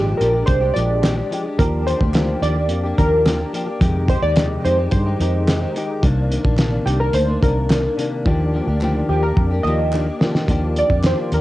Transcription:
Already playing: G#1 A#2 F3 G#3 D4 G4
0.17 A#1 F3 G#3 D4 A#4, closed hi-hat
0.22 G4
0.34 G#3 D4 G4
0.46 C2 C5, kick, closed hi-hat
0.61 G#3 D4 G4
0.74 A#1 F3 G#3 D4 G4 D5, closed hi-hat
1.03 A#2 F3 G#3 D4 G4, snare, clap, closed hi-hat
1.17 G#3 D4 G4
1.31 F3 G#3 D4 G4, closed hi-hat
1.45 G#3 D4 G4
1.59 D#2 D#3 F3 A#3 D4 G4 A#4, kick, closed hi-hat
1.86 F3 A#3 D4 G4 C5, closed hi-hat
2.00 D2 A#3 D4 G4, kick
2.14 D#3 F3 A#3 D4 G4, snare, clap, closed hi-hat
2.42 D#2 F3 A#3 D4 G4 D5, closed hi-hat
2.56 A#3 D4 G4
2.69 F2, closed hi-hat
2.84 A#3 D4 G4
2.97 D#2 F3 A#3 D4 G4 A#4, kick, closed hi-hat
3.26 D#3 F3 A#3 D4 G4, snare, clap, closed hi-hat
3.39 A#3 D4 G4
3.53 F3 A#3 D4 G4, closed hi-hat
3.66 A#3 D4 G4
3.81 F2 C3 D#3 G#3 D#4 G4, kick, closed hi-hat
4.08 D#3 G#3 D#4 G4 C5, kick, closed hi-hat
4.22 D#2 D#3 G#3 D#4 G4 D5
4.36 F2 C3 D#3 G#3 D#4 G4, snare, clap, closed hi-hat
4.64 F2 D#3 G#3 D#4 G4 C5, closed hi-hat
4.78 D#3 G#3 D#4 G4
4.91 G2 C5, kick, closed hi-hat
5.06 D#3 G#3 D#4 G4
5.19 F2 D#3 G#3 D#4 G4, closed hi-hat
5.47 F2 C3 D#3 G#3 D#4 G4, snare, clap, closed hi-hat
5.61 D#3 G#3 D#4 G4
5.75 D#3 G#3 D#4 G4, closed hi-hat
6.03 C2 C3 D#3 A#3 D4, kick, closed hi-hat
6.31 C3 D#3 A#3 D4, closed hi-hat
6.44 A#1 D#3 A#3 D4, kick
6.58 C3 D#3 A#3 D4, snare, clap, closed hi-hat
6.86 C2 C3 D#3 A#3 D4 G4, closed hi-hat
7.00 D#3 A#3 D4 A#4
7.13 D2 C5, closed hi-hat
7.28 D#3 A#3 D4
7.42 C2 C3 D#3 A#3 D4 A#4, kick, closed hi-hat
7.70 C3 D#3 A#3 D4, snare, clap, closed hi-hat
7.84 D#3 A#3 D4
7.97 C3 D#3 A#3 D4, closed hi-hat
8.25 D#2 D#3 F3 A#3 D4 G4, kick
8.53 F3 A#3 D4 G4
8.67 D2 A#3 D4 G4
8.81 D#3 F3 A#3 D4 G4, clap
9.09 D#2 F3 A#3 D4 G4
9.23 A#3 D4 G4 A#4
9.37 F2, kick
9.51 A#3 D4 G4
9.63 D#2 F3 A#3 D4 D#5, clap
9.68 G4
9.93 D#3 F3 A#3 D4 G4, clap
10.07 A#3 D4 G4
10.21 F3 A#3 D4 G4, snare
10.35 snare
10.48 D#2 D#3 F3 A#3 D4 G4, kick, closed hi-hat
10.76 D5, closed hi-hat
10.90 F2 A#3 D4 G4, kick
11.03 D#3 F3 A#3 D4 G4 C5, snare, clap, closed hi-hat
11.32 D#2 A#4, closed hi-hat

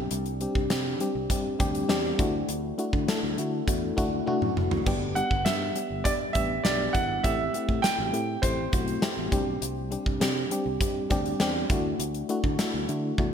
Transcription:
Already playing: G3 C4 D4 G4
0.11 C2, closed hi-hat
0.26 closed hi-hat
0.41 G3 C4 D4 G4, closed hi-hat
0.55 C2, kick
0.70 C3 G3 C4 D4 G4, snare, closed hi-hat
1.00 G3 C4 D4 G4, closed hi-hat
1.15 C2
1.30 G3 C4 D4 G4, kick, closed hi-hat
1.59 D2 G3 C4 D4 G4, kick, closed hi-hat
1.75 closed hi-hat
1.89 E2 G3 C4 D4 G4, snare, closed hi-hat
2.18 D2 A3 D4 E4 F#4, kick, closed hi-hat
2.49 D2, closed hi-hat
2.78 A3 D4 E4 F#4, closed hi-hat
2.93 D3, kick
3.08 A3 D4 E4 A4, snare, closed hi-hat
3.23 D2
3.38 D3 A3 D4 E4 F#4, closed hi-hat
3.67 E2 A3 D4 E4 F#4, kick, closed hi-hat
3.97 D2 A3 D4 E4 F#4, kick, closed hi-hat
4.26 A3 D4 E4 F#4, high tom
4.41 F#2, mid tom
4.56 F1 A3 D4 E4 F#4, mid tom
4.71 F#1, floor tom
4.86 G1 G3 B3 D4 G4, kick, splash
5.15 G3 B3 D4 G4 F#5, closed hi-hat
5.31 G1, kick
5.45 G2 G3 B3 D4 G4 E5, snare, closed hi-hat
5.75 G3 B3 D4 G4, closed hi-hat
5.90 G1
6.04 G3 B3 D4 G4 D5, kick, closed hi-hat
6.33 A1 G3 B3 D4 G4 E5, kick, closed hi-hat
6.64 B1 G3 B3 D4 G4 D5, snare, closed hi-hat
6.93 G#1 G3 B3 D4 E4 F#5, kick, closed hi-hat
7.24 A1 A3 C4 E4 G4 E5, kick, closed hi-hat
7.54 A3 C4 E4 G4, closed hi-hat
7.69 A2, kick
7.82 A3 C4 E4 G4 G5, snare, closed hi-hat
7.98 A1
8.13 A2 A3 C4 E4 G4, closed hi-hat
8.42 A1 A3 C4 E4 G4 C5, kick, closed hi-hat
8.72 B1 A3 C4 E4 F#4, kick, closed hi-hat
8.88 closed hi-hat
9.02 A3 C4 E4 G4, snare, closed hi-hat
9.17 A1
9.32 C2 G3 C4 D4 G4, kick, closed hi-hat
9.47 B1
9.62 C2, closed hi-hat
9.91 G3 C4 D4 G4, closed hi-hat
10.06 C2, kick
10.20 C3 G3 C4 D4 G4, snare, closed hi-hat
10.51 G3 C4 D4 G4, closed hi-hat
10.66 C2
10.80 G3 C4 D4 G4, kick, closed hi-hat
11.10 D2 G3 C4 D4 G4, kick, closed hi-hat
11.26 closed hi-hat
11.40 E2 G3 C4 D4 G4, snare, closed hi-hat
11.70 D2 A3 D4 E4 F#4, kick, closed hi-hat
11.99 D2, closed hi-hat
12.14 closed hi-hat
12.29 A3 D4 E4 F#4, closed hi-hat
12.44 D3, kick
12.58 A3 D4 E4 F#4, snare, closed hi-hat
12.74 D2
12.88 D3 A3 D4 E4 F#4, closed hi-hat
13.18 E2 A3 D4 E4 F#4, kick, high tom

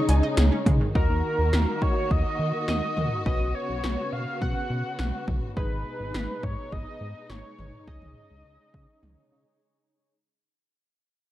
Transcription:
Already playing: C#3 G#3 D#4 G#4 C#5 D#5
0.09 C#2 G#5, closed hi-hat, cowbell
0.23 D#5
0.37 C#2 G#4, snare, closed hi-hat
0.52 C#4
0.66 C#3 G#3, kick, closed hi-hat, mid tom
0.81 D#3
0.95 D#2 D#3 A#3 D#4 F#4 A#4, kick
1.10 D#2
1.38 D#2
1.53 D#2, snare
1.82 D#3 C#5, kick
2.11 D#2 D#5, kick
2.39 D#3
2.68 D#2 D#5, snare
2.97 D#2, mid tom
3.26 B1 C#3 B3 C#4 F#4 B4 D#5, kick
3.40 B1
3.55 C#5
3.69 B1
3.84 B1, snare
4.12 B2 F5
4.41 B1 F#5, kick
4.70 B2
4.99 B1, snare
5.28 B1, kick, mid tom
5.57 G#1 B2 G#3 D#4 G#4 B4, kick
5.71 G#1
6.00 G#1
6.14 G#1, snare
6.43 G#2 C#5, kick
6.72 G#1 D#5, kick
7.01 G#2
7.30 G#1 C#5, snare
7.59 G#1, mid tom
7.87 C#2 C#3 D#4 G#4 C#5 D#5, kick
8.02 C#2, mid tom
8.31 C#2
8.45 C#2
8.74 C#3, kick
9.03 C#2, mid tom
9.32 C#3

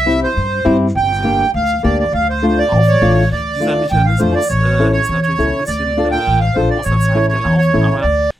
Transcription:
Already playing: C2 E5
0.06 C4 E4 G4
0.23 C5
0.37 G2
0.65 G2 C4 E4 G4
0.95 G1 G5
1.24 A#3 D4 G4
1.54 D2 F5
1.83 D2 A#3 D4 G4 D5
1.99 D5
2.13 D2 F5
2.30 C5
2.42 A3 D4 F4
2.59 D5
2.72 A1
2.88 C#5
3.02 A1 A3 D4 F4
3.31 D2 D5
3.60 A3 D4 F4
3.91 A1 G5
4.06 F5
4.19 F2 A3 D4 F4 C5
4.35 D5
4.49 A1 C#5
4.79 C#4 E4 A4
4.93 C#5
5.09 E2
5.22 C#5
5.38 C#2 C#4 E4 A4
5.67 D2 D5
5.97 D4 F4 A4
6.11 G5
6.27 A1
6.40 F5
6.55 A#1 D4 F4 A4 C5
6.70 D5
6.84 A1 C#5
7.14 C#4 E4 A4
7.29 C#5
7.45 E2
7.58 C#5
7.73 A1 C#4 E4 A4
8.01 D2 D5

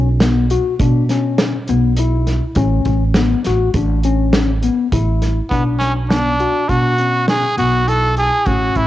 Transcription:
Already playing: B1
0.20 B3, snare, closed hi-hat
0.50 F#4, closed hi-hat
0.79 B2 D4, kick, closed hi-hat
1.09 C#4, snare, closed hi-hat
1.38 snare, closed hi-hat
1.68 B1 B3, closed hi-hat
1.97 E4, closed hi-hat
2.27 snare, closed hi-hat
2.55 A1 C#4, kick, closed hi-hat
2.85 A1, kick, closed hi-hat
3.14 B3, snare, closed hi-hat
3.44 A1 F#4, snare, closed hi-hat
3.74 A1 D4, kick, closed hi-hat
4.03 C#4, closed hi-hat
4.33 snare, closed hi-hat
4.63 B3, closed hi-hat
4.92 A1 E4, kick, closed hi-hat
5.22 snare, closed hi-hat
5.50 B1 B3 D4, kick, closed hi-hat
5.79 C#4, snare, closed hi-hat
6.09 B3 D4, snare, closed hi-hat
6.40 F#4, closed hi-hat
6.69 B2 D4 F#4, kick, closed hi-hat
6.98 C#4, closed hi-hat
7.28 G#4, snare, closed hi-hat
7.57 B1 B3 F#4, closed hi-hat
7.88 E4 A4, closed hi-hat
8.17 G#4, closed hi-hat
8.46 A1 C#4 F#4, kick, closed hi-hat
8.75 A1 E4, kick, closed hi-hat

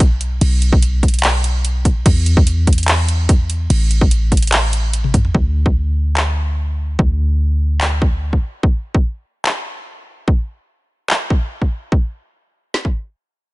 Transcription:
Already playing: B1
0.00 kick, closed hi-hat
0.21 closed hi-hat
0.41 B1, closed hi-hat, crash
0.62 closed hi-hat
0.72 kick
0.82 closed hi-hat
1.03 kick, closed hi-hat
1.08 closed hi-hat
1.14 closed hi-hat
1.19 closed hi-hat
1.24 clap, closed hi-hat, crash
1.44 closed hi-hat
1.65 closed hi-hat
1.85 kick, closed hi-hat
2.06 E2, kick, closed hi-hat, crash
2.26 closed hi-hat
2.37 kick
2.47 closed hi-hat
2.67 kick, closed hi-hat
2.73 closed hi-hat
2.78 closed hi-hat
2.83 closed hi-hat
2.88 clap, closed hi-hat, crash
3.08 closed hi-hat
3.29 kick, closed hi-hat
3.50 closed hi-hat
3.70 A1, closed hi-hat, crash
3.91 closed hi-hat
4.01 kick
4.11 closed hi-hat
4.32 kick, closed hi-hat
4.37 closed hi-hat
4.42 closed hi-hat
4.47 closed hi-hat
4.52 clap, closed hi-hat, crash
4.73 closed hi-hat
4.93 closed hi-hat
5.04 high tom
5.14 kick, closed hi-hat, mid tom
5.25 mid tom
5.35 D2, kick
5.66 kick
6.17 finger snap, clap
6.99 D2, kick
7.81 finger snap, clap
8.02 kick
8.33 kick
8.63 kick
8.95 kick
9.45 finger snap, clap
10.28 kick
11.10 finger snap, clap
11.30 kick
11.62 kick
11.92 kick
12.74 snare
12.85 kick

